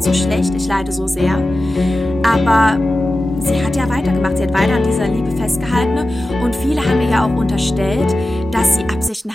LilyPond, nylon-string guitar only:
\new Staff \with { instrumentName = "Nylon-string guitar" } { \time 4/4 \key b \minor \tempo 4 = 106 <d fis cis' e'>8 <fis cis' e'>4. <d fis cis' e'>4 <d fis cis' e'>4 | <d fis cis' e'>2 <d fis cis' e'>4 <d fis cis' e'>4 | <d fis b e' a'>2 <fis b e' a'>4 <fis b e' a'>4 | <d fis b e' a'>2 <fis b e' a'>4 <fis b e' a'>4 | }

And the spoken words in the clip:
so schlecht, ich leide so sehr. Aber sie hat ja weitergemacht, sie hat weiter an dieser Liebe festgehalten ne? und viele haben ihr ja auch unterstellt, dass sie Absichten